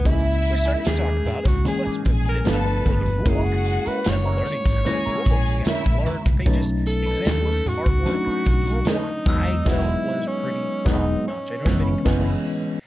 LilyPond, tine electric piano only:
\new Staff \with { instrumentName = "Tine electric piano" } { \time 4/4 \key fis \mixolydian \tempo 4 = 75 <gis ais cis' e'>2 <e gis ais cis'>4 <f a b d'>4 | <gis ais cis' e'>2 <gis ais cis' e'>2 | <fis a cis' dis'>2 <fis a cis' d' dis'>4. <fis gis b dis'>8 | <fis gis b dis''>8 r4 <fis gis b dis'>8 r8 <e gis b cis'>8 <e gis b cis'>8 r8 | }